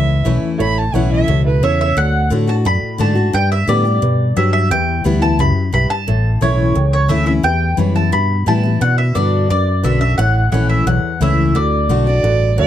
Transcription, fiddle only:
0.00 0.26 E5 medium
0.61 0.80 B5 medium
0.78 0.96 A5 medium
0.95 1.11 F#5 medium
1.12 1.45 E5 loud
1.46 1.65 B4 medium
1.63 1.88 C#5 loud
12.07 12.56 D5 loud
12.58 12.66 D5 loud

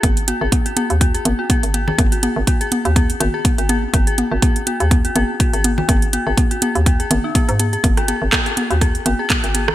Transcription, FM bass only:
0.03 0.33 G#1 medium
0.41 0.48 G#1 medium
0.90 1.18 D#2 medium
1.25 1.33 G#1 loud
1.63 1.92 G#1 medium
1.99 2.28 G#1 loud
2.36 2.43 G#1 medium
2.85 3.14 D#2 medium
3.20 3.29 G#1 loud
3.58 3.87 G#1 medium
3.94 4.23 G#1 loud
4.32 4.38 G#1 medium
4.80 5.09 D#2 medium
5.16 5.24 G#1 loud
5.54 5.82 G#1 medium
5.89 6.18 G#1 loud
6.27 6.33 G#1 medium
6.75 7.04 D#2 medium
7.11 7.19 G#1 loud
7.49 7.77 G#2 medium
7.84 8.13 G#1 medium
8.22 8.28 G#1 medium
8.71 8.99 D#2 medium
9.06 9.14 G#1 loud
9.44 9.72 G#1 medium

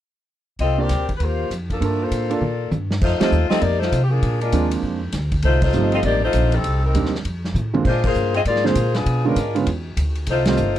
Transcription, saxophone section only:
0.61 0.78 C4 medium
0.61 0.78 F4 medium
0.61 0.78 A4 medium
0.61 0.78 D#5 medium
0.80 1.10 C4 medium
0.80 1.10 G4 medium
0.80 1.10 A#4 medium
0.80 1.10 D5 medium
1.16 1.21 B4 medium
1.23 1.52 A#3 medium
1.23 1.52 F4 medium
1.23 1.52 G4 medium
1.23 1.52 C5 medium
1.72 1.81 F3 medium
1.72 1.81 A#3 medium
1.72 1.81 D4 medium
1.72 1.81 A4 medium
1.83 2.01 F3 medium
1.83 2.01 A3 medium
1.83 2.01 D4 medium
1.83 2.01 A#4 medium
2.03 2.32 A#3 medium
2.03 2.31 F4 medium
2.03 2.32 A4 medium
2.03 2.31 C5 medium
2.33 2.73 A#3 medium
2.33 2.73 F4 medium
2.33 2.73 A4 medium
2.33 2.73 D5 medium
3.03 3.20 A3 medium
3.03 3.20 D#4 medium
3.03 3.20 F4 medium
3.03 3.20 C5 medium
3.21 3.49 A3 medium
3.21 3.49 D#4 medium
3.21 3.48 F4 medium
3.21 3.49 C5 medium
3.49 3.61 C4 medium
3.49 3.60 F4 medium
3.49 3.61 A4 medium
3.49 3.61 D#5 loud
3.61 3.81 A#3 medium
3.61 3.78 D#4 medium
3.61 3.81 G4 medium
3.61 3.81 D5 loud
3.79 4.02 A3 medium
3.79 4.02 D#4 medium
3.79 4.02 F4 medium
3.79 4.02 C5 loud
4.04 4.12 G4 medium
4.10 4.41 F3 medium
4.10 4.41 A#3 medium
4.10 4.40 D4 medium
4.10 4.41 G#4 medium
4.41 4.70 G#3 medium
4.41 4.69 D4 medium
4.41 4.70 F4 medium
4.41 4.70 A#4 medium
5.45 5.62 A3 medium
5.45 5.62 D#4 medium
5.45 5.62 F4 medium
5.45 5.62 C5 loud
5.63 5.91 A3 medium
5.63 5.91 D#4 medium
5.63 5.91 F4 medium
5.63 5.91 C5 medium
5.94 5.99 C4 medium
5.94 5.99 F4 medium
5.94 5.99 A4 medium
5.94 5.99 D#5 medium
6.05 6.23 A#3 medium
6.05 6.22 D#4 medium
6.05 6.22 G4 medium
6.05 6.22 D5 loud
6.24 6.52 A3 medium
6.24 6.52 D#4 medium
6.24 6.51 F4 medium
6.24 6.51 C5 medium
6.54 6.84 G3 medium
6.54 6.84 C4 medium
6.54 6.84 D#4 medium
6.54 6.84 A4 medium
6.86 7.13 G3 medium
6.86 7.13 C4 medium
6.86 7.13 D#4 medium
6.86 7.13 A#4 medium
7.87 8.04 G#3 medium
7.87 8.04 D4 medium
7.87 8.04 F4 medium
7.87 8.04 C5 loud
8.05 8.33 A#3 medium
8.05 8.33 F4 medium
8.05 8.33 G#4 medium
8.05 8.33 C5 medium
8.36 8.41 C4 medium
8.36 8.41 F4 medium
8.36 8.41 G#4 medium
8.36 8.41 D#5 loud
8.47 8.64 A#3 medium
8.47 8.64 F4 medium
8.47 8.64 G#4 medium
8.47 8.64 D5 loud
8.66 8.96 A#3 medium
8.66 8.96 F4 medium
8.66 8.96 G#4 medium
8.66 8.96 C5 loud
8.96 9.26 F3 medium
8.96 9.26 B3 medium
8.96 9.25 D4 medium
8.96 9.26 G#4 medium
9.26 9.56 G#3 medium
9.26 9.56 D4 medium
9.26 9.56 F4 medium
9.26 9.56 A#4 medium
10.30 10.47 A3 medium
10.30 10.47 D#4 medium
10.30 10.47 F4 medium
10.30 10.47 C5 medium
10.48 10.75 A3 medium
10.48 10.76 D#4 medium
10.48 10.76 F4 medium
10.48 10.76 C5 medium

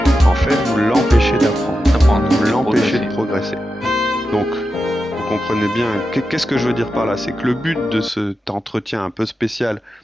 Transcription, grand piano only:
0.00 1.08 A#1 medium
0.00 1.07 A#2 medium
0.50 0.77 A#3 medium
0.50 0.78 C#4 medium
0.50 0.78 F4 medium
0.50 0.78 G4 medium
0.96 1.06 A#3 medium
0.96 1.06 C#4 medium
0.96 1.06 F4 medium
0.96 1.07 A#4 medium
1.11 1.97 D#2 medium
1.11 1.97 D#3 medium
1.11 1.79 G#3 medium
1.11 1.79 C4 medium
1.11 1.79 D#4 medium
1.11 1.80 G#4 medium
2.01 2.88 D#2 medium
2.01 2.88 D#3 medium
2.01 2.25 A#3 medium
2.01 2.25 C#4 medium
2.01 2.25 D#4 medium
2.01 2.25 G4 medium
2.31 2.58 A#3 medium
2.31 2.58 C#4 medium
2.31 2.58 D#4 medium
2.31 2.58 G4 medium
2.76 2.87 A#3 medium
2.76 2.87 C#4 medium
2.76 2.87 D#4 medium
2.76 2.87 A#4 medium
2.92 3.79 G#1 medium
2.92 3.79 G#2 medium
2.92 3.22 G#3 medium
2.92 3.22 C4 medium
2.92 3.22 D#4 medium
2.92 3.22 G4 medium
3.28 3.81 G#3 medium
3.28 3.81 C4 medium
3.28 3.81 D#4 medium
3.28 3.81 A#4 medium
3.82 4.69 C2 medium
3.82 4.69 C3 medium
3.82 4.06 A#3 medium
3.82 4.06 C4 medium
3.82 4.07 E4 medium
3.82 4.07 G4 medium
4.12 4.59 A#3 medium
4.12 4.59 C4 medium
4.12 4.59 E4 medium
4.12 4.59 G4 medium
4.73 6.51 F1 soft
4.73 6.51 F2 medium
4.73 5.04 C4 medium
4.73 5.04 D#4 medium
4.73 5.04 F4 medium
4.73 5.04 G#4 medium
5.11 5.63 C4 medium
5.11 5.63 D#4 medium
5.11 5.63 F4 medium
5.11 5.63 G#4 medium
5.94 6.41 C4 medium
5.94 6.41 D#4 medium
5.94 6.41 F4 medium
5.94 6.41 A#4 medium
6.55 8.08 A#1 medium
6.55 8.08 A#2 medium
6.55 6.85 A#3 medium
6.55 6.85 D4 medium
6.55 6.85 F4 medium
6.55 6.86 G#4 medium
6.93 7.45 A#3 medium
6.93 7.45 D4 medium
6.93 7.45 F4 medium
6.93 7.45 G4 medium
7.75 8.08 A#3 medium
7.75 8.08 D4 medium
7.75 8.08 F4 medium
7.75 8.08 A#4 medium

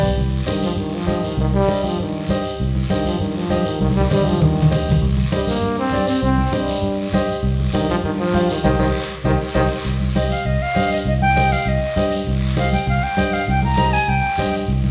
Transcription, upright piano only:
0.46 0.68 G4 medium
0.46 0.68 C5 medium
0.46 0.68 D#5 medium
1.06 1.28 G4 medium
1.06 1.29 C5 medium
1.06 1.29 D#5 medium
1.68 1.90 G4 medium
1.68 1.90 C5 medium
1.68 1.90 D#5 medium
2.30 2.51 G4 medium
2.30 2.51 C5 medium
2.30 2.51 D#5 medium
2.90 3.11 G4 medium
2.90 3.11 C5 medium
2.90 3.11 D#5 medium
3.50 3.71 G4 medium
3.50 3.72 C5 medium
3.50 3.72 D#5 medium
4.10 4.32 G4 medium
4.10 4.32 C5 medium
4.10 4.32 D#5 medium
4.71 4.92 G4 medium
4.71 4.92 C5 medium
4.71 4.93 D#5 medium
5.32 5.53 G4 medium
5.32 5.53 C5 medium
5.32 5.53 D#5 medium
5.92 6.14 G4 medium
5.92 6.14 C5 medium
5.92 6.14 D5 medium
6.53 6.74 G4 medium
6.53 6.74 C5 medium
6.53 6.74 D#5 medium
7.13 7.34 G4 medium
7.13 7.35 C5 medium
7.13 7.35 D#5 medium
7.73 7.95 G4 medium
7.73 7.95 C5 medium
7.73 7.95 D#5 medium
8.34 8.55 G4 medium
8.34 8.55 C5 medium
8.34 8.55 F5 medium
8.64 8.74 G4 medium
8.64 8.74 C5 medium
8.64 8.74 D#5 medium
8.80 8.89 G4 medium
8.80 8.90 C5 medium
8.80 8.90 D#5 medium
9.25 9.35 G4 medium
9.25 9.35 C5 medium
9.25 9.34 D#5 medium
9.55 9.65 G4 medium
9.55 9.65 C5 medium
9.55 9.64 D#5 medium
10.15 10.37 G4 medium
10.15 10.37 C5 medium
10.15 10.37 D#5 medium
10.75 10.96 G4 medium
10.75 10.97 C5 medium
10.75 10.97 D#5 medium
11.35 11.57 G4 medium
11.35 11.57 C5 medium
11.35 11.57 D#5 medium
11.96 12.18 G4 medium
11.96 12.18 C5 medium
11.96 12.18 D#5 medium
12.56 12.78 G4 medium
12.56 12.78 C5 medium
12.56 12.78 D#5 medium
13.17 13.39 G4 medium
13.17 13.39 C5 medium
13.17 13.39 D#5 medium
13.77 13.99 G4 medium
13.77 13.99 C5 medium
13.77 13.99 D#5 medium
14.38 14.60 G4 medium
14.38 14.60 C5 medium
14.38 14.60 D#5 medium

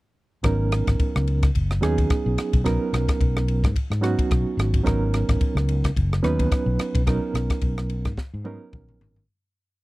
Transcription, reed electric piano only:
0.43 1.48 F#3 medium
0.43 1.48 B3 medium
0.43 1.48 C#4 medium
0.43 1.48 D#4 medium
0.43 1.49 A#4 medium
1.81 2.60 F#3 medium
1.81 2.60 B3 medium
1.81 2.60 C#4 medium
1.81 2.60 D#4 medium
1.81 2.61 G#4 medium
2.64 3.69 F#3 medium
2.64 3.69 B3 medium
2.64 3.69 C#4 medium
2.64 3.69 D#4 medium
2.64 3.69 A#4 medium
4.01 4.80 F#3 medium
4.01 4.80 B3 medium
4.01 4.80 C#4 medium
4.01 4.81 D#4 medium
4.01 4.81 F#4 medium
4.83 5.89 F#3 medium
4.83 5.89 B3 medium
4.83 5.89 C#4 medium
4.83 5.89 D#4 medium
4.83 5.90 A#4 medium
6.22 7.01 F#3 medium
6.22 7.01 B3 medium
6.22 7.01 C#4 medium
6.22 7.02 D#4 medium
6.22 7.02 B4 medium
7.07 8.11 F#3 medium
7.07 8.11 B3 medium
7.07 8.11 C#4 medium
7.07 8.11 D#4 medium
7.07 8.11 A#4 medium
8.45 9.23 F#3 medium
8.45 9.23 B3 medium
8.45 9.24 C#4 medium
8.45 9.24 D#4 medium
8.45 9.24 A#4 medium

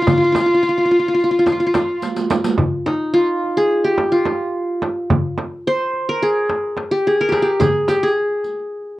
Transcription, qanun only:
0.02 0.10 F4 medium
0.10 0.17 F4 soft
0.18 0.24 F4 soft
0.24 0.32 F4 soft
0.32 0.40 F4 soft
0.40 0.46 F4 soft
0.46 0.54 F4 soft
0.54 0.62 F4 soft
0.63 0.69 F4 medium
0.69 0.77 F4 soft
0.78 0.85 F4 soft
0.85 0.91 F4 soft
0.91 0.99 F4 medium
0.99 1.08 F4 soft
1.08 1.14 F4 medium
1.14 1.23 F4 medium
1.24 1.31 F4 medium
1.31 1.39 F4 medium
1.39 1.46 F4 medium
1.46 1.52 F4 soft
1.52 1.60 F4 soft
1.60 1.66 F4 medium
1.67 1.74 F4 medium
1.75 3.09 F4 medium
2.86 4.30 D#4 medium
3.14 4.11 F4 medium
3.57 3.90 G#4 medium
3.84 5.10 G4 medium
4.12 5.46 F4 medium
5.67 6.72 C5 loud
6.09 7.20 A#4 medium
6.22 6.97 G#4 medium
6.91 7.13 G4 medium
7.07 7.32 G#4 medium
7.21 8.34 A#4 medium
7.29 7.38 G4 medium
7.29 7.48 G#4 medium
7.42 7.66 G4 medium
7.60 7.94 G#4 medium
7.88 8.09 G4 medium
8.03 8.99 G#4 medium

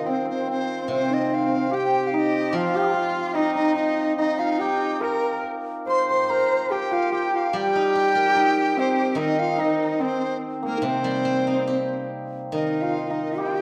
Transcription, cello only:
0.06 0.89 C4 medium
0.89 1.75 C4 medium
1.73 2.56 G4 medium
2.55 3.38 F4 medium
3.36 4.18 D#4 medium
4.19 5.06 D#4 medium
5.04 5.45 A#4 medium
5.89 6.75 C5 medium
6.73 7.52 G4 medium
7.53 9.20 G4 medium
9.18 10.02 D#4 medium
10.01 10.36 C4 medium
10.66 10.86 A#3 medium
10.85 12.12 C4 medium
12.56 13.42 D#4 medium
13.40 13.61 G4 medium

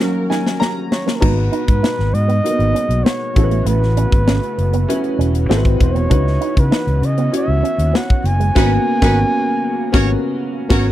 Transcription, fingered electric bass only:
1.22 1.48 G#1 loud
1.68 1.81 G#2 medium
1.99 2.12 G#1 medium
2.14 2.40 G#2 medium
2.59 2.72 G#1 medium
2.89 3.02 B1 medium
3.36 3.62 A1 medium
3.65 4.04 A1 loud
4.12 4.38 G#1 medium
4.58 4.84 F#1 medium
5.19 5.45 E1 medium
5.49 5.75 G#1 loud
5.80 6.06 E1 loud
6.11 6.37 C#2 loud
6.57 6.70 C#3 medium
6.87 7.00 C#2 medium
7.02 7.28 C#3 loud
7.48 7.61 C#2 medium
7.78 7.92 D#2 medium
8.24 8.50 F#1 medium
8.56 8.77 G#1 loud
9.02 9.23 G#1 loud
9.93 10.14 G#1 loud
10.70 10.91 G#1 medium

